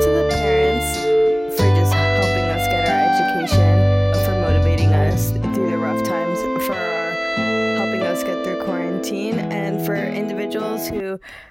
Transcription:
0.00 0.91 D2 loud
0.00 0.28 D3 medium
0.00 0.30 D4 medium
0.00 0.31 F4 medium
0.00 0.31 A4 medium
0.00 1.55 A4 medium
0.00 0.31 D5 medium
0.29 0.62 D3 medium
0.29 0.63 D4 medium
0.29 0.62 F4 medium
0.29 0.61 A4 medium
0.29 1.26 F5 medium
0.29 tambourine medium
0.47 tambourine soft
0.62 0.94 D4 soft
0.62 0.94 F4 soft
0.62 0.94 A4 soft
0.93 1.26 D3 medium
0.93 1.27 D4 medium
0.93 1.26 F4 medium
0.93 1.25 A4 medium
0.93 tambourine medium
1.26 1.58 D4 soft
1.26 1.59 F4 soft
1.26 1.58 A4 medium
1.58 2.83 G1 medium
1.58 2.21 G3 medium
1.58 2.24 B3 medium
1.58 2.22 D4 medium
1.58 2.25 B4 medium
1.58 tambourine medium
1.92 2.51 E5 medium
2.22 2.86 G3 medium
2.22 2.88 B3 medium
2.22 2.87 D4 medium
2.22 2.89 B4 medium
2.22 tambourine medium
2.37 tambourine soft
2.55 2.90 F5 loud
2.86 3.50 G3 medium
2.86 3.51 B3 medium
2.86 3.50 D4 medium
2.86 3.53 B4 medium
2.86 3.52 G5 loud
2.86 tambourine medium
3.49 4.44 G1 loud
3.49 4.13 G3 medium
3.49 4.15 B3 medium
3.49 4.14 D4 medium
3.49 5.12 D5 medium
3.49 tambourine medium
3.53 4.16 B4 medium
4.14 4.47 G3 medium
4.14 4.47 B3 medium
4.14 4.47 D4 medium
4.14 4.45 B4 medium
4.14 tambourine medium
4.46 4.77 F1 medium
4.46 4.79 B3 medium
4.46 4.78 D4 soft
4.46 4.79 B4 medium
4.62 tambourine soft
4.78 5.09 G1 medium
4.78 5.11 G3 medium
4.78 5.11 B3 medium
4.78 5.11 D4 medium
4.78 5.09 B4 medium
4.78 tambourine medium
5.11 5.41 A1 medium
5.11 5.44 B3 soft
5.11 5.43 D4 soft
5.11 5.43 B4 medium
5.11 tambourine soft
5.27 tambourine soft
5.43 6.08 A2 medium
5.43 6.05 A3 medium
5.43 6.06 C4 medium
5.43 6.09 E4 medium
5.43 6.74 C5 medium
6.07 6.40 A3 soft
6.07 6.40 C4 medium
6.07 6.39 E4 medium
6.41 6.71 C4 soft
6.41 6.72 E4 soft
6.71 7.35 A3 soft
6.71 7.36 C4 soft
6.71 7.37 E4 medium
6.71 7.38 B4 medium
6.71 8.03 E5 medium
7.36 8.01 A2 medium
7.36 7.99 A3 medium
7.36 8.00 C4 medium
7.36 8.01 E4 medium
7.36 8.02 B4 medium
8.00 8.64 A3 medium
8.00 8.65 C4 medium
8.00 8.67 E4 medium
8.00 8.68 B4 medium
8.00 8.98 D5 medium
8.65 9.30 A3 soft
8.65 9.31 C4 medium
8.65 9.32 E4 medium
8.65 9.33 B4 medium
9.31 9.96 E2 medium
9.31 11.01 E3 medium
9.31 9.94 G#3 medium
9.31 9.96 B3 medium
9.31 9.97 E4 medium
9.31 9.97 G#4 medium
9.95 10.58 G#3 medium
9.95 10.60 B3 medium
9.95 10.61 E4 medium
9.95 10.61 G#4 medium
10.59 10.92 G#3 medium
10.59 10.93 B3 medium
10.59 10.93 E4 medium
10.59 10.91 G#4 medium
10.92 11.01 G#3 soft
10.92 11.01 B3 soft
10.92 11.01 E4 soft
10.92 11.01 G#4 soft

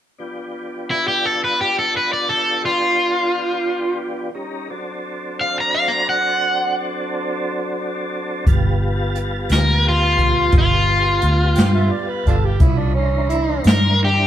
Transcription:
0.18 4.30 F3 medium
0.18 4.29 B3 medium
0.18 4.29 D4 soft
0.18 4.30 G4 soft
0.91 1.06 E4 medium
1.08 1.25 G4 medium
1.25 1.40 A4 medium
1.44 1.58 B4 medium
1.61 1.75 G4 medium
1.79 1.93 A4 medium
1.97 2.11 B4 medium
2.13 2.27 D5 medium
2.29 2.61 A4 medium
2.65 3.97 F4 medium
4.34 4.68 G3 soft
4.34 4.68 C#4 soft
4.34 4.68 D#4 medium
4.34 4.68 A#4 soft
4.70 8.45 F#3 medium
4.70 8.45 C4 medium
4.70 8.45 D4 medium
4.70 8.45 A4 medium
5.41 5.55 F5 medium
5.60 5.74 A#5 medium
5.75 5.90 F5 medium
5.88 6.05 A#5 medium
6.09 6.75 F#5 medium
8.47 9.46 G1 medium
8.47 12.57 G3 medium
8.47 12.57 B3 medium
8.47 12.57 F4 medium
8.47 12.57 A5 medium
8.47 kick medium
8.47 closed hi-hat medium
9.15 closed hi-hat soft
9.49 10.50 D2 medium
9.49 9.85 A#4 medium
9.49 snare medium
9.49 closed hi-hat medium
9.89 10.54 F4 medium
10.18 kick medium
10.18 closed hi-hat soft
10.52 11.18 G1 medium
10.52 kick loud
10.52 closed hi-hat medium
10.58 11.90 F4 medium
11.22 11.55 D2 medium
11.22 closed hi-hat medium
11.55 11.89 G2 medium
11.55 11.73 G5 medium
11.55 snare loud
11.55 closed hi-hat medium
11.74 11.92 E5 medium
11.91 12.11 D5 medium
12.09 12.25 B4 medium
12.25 12.57 G1 medium
12.25 12.36 D4 medium
12.25 12.34 F4 medium
12.25 12.47 A4 medium
12.25 kick medium
12.25 closed hi-hat medium
12.45 12.63 G4 medium
12.60 13.60 C2 medium
12.60 12.96 F3 medium
12.60 12.96 C#4 soft
12.60 12.96 D#4 medium
12.60 12.80 E4 medium
12.60 12.96 B4 medium
12.60 kick loud
12.60 closed hi-hat medium
12.79 12.94 D4 medium
12.95 14.26 D3 medium
12.95 14.26 E3 medium
12.95 13.28 C#4 medium
12.95 14.26 A#4 medium
12.95 14.26 C5 medium
13.29 13.63 E4 medium
13.29 closed hi-hat medium
13.64 14.26 G2 medium
13.64 snare loud
13.64 closed hi-hat medium
13.69 14.00 A#4 medium
14.04 14.26 G4 medium

